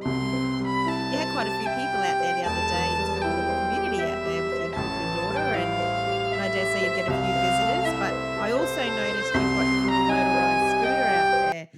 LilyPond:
<<
  \new Staff \with { instrumentName = "Violin" } { \time 3/4 \key c \major \tempo 4 = 78 c'''8. b''16 a''4 g''4 | a''4 g''4 e''4 | a''8. g''16 f''4 e''4 | f''4 e''4 c''4 |
\key c \minor c'''8. bes''16 aes''4 g''4 | }
  \new Staff \with { instrumentName = "Grand piano" } { \time 3/4 \key c \major \tuplet 3/2 { <c, c>8 c'8 g8 e'8 c''8 g'8 e''8 g'8 c''8 } | \tuplet 3/2 { <e,, e,>8 e8 g8 e'8 c''8 g'8 e''8 g'8 c''8 } | \tuplet 3/2 { <a,, a,>8 e8 g8 e'8 c''8 g'8 e''8 g'8 c''8 } | \tuplet 3/2 { <c, c>8 c'8 a8 e'8 c''8 a'8 c''8 a'8 c''8 } |
\key c \minor \tuplet 3/2 { <c, c>8 c'8 g8 ees'8 c''8 g'8 ees''8 g'8 c''8 } | }
>>